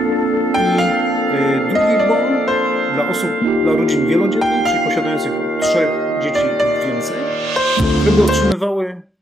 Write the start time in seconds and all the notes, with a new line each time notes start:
Already playing: A#2 F3 A#3 C4 D4 F4 A4 F5
0.54 G5
0.78 F5
1.75 D#5
1.99 D5
2.48 C5
3.41 D#2 D#3 A#3 D#4 G4
3.46 F4 G4
4.41 G5
4.65 F5
5.62 D#5
5.86 reverse cymbal
6.35 D5
6.60 D5
7.56 C5
7.77 D2 D3 A3 C4 D4 F4, kick, closed hi-hat, downlifter
7.82 F4 A4
8.28 C5, closed hi-hat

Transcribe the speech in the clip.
I e, drugi bon dla osób, dla rodzin wielodzietnych, czyli posiadających od trzech dzieci lub więcej, które by otrzymywały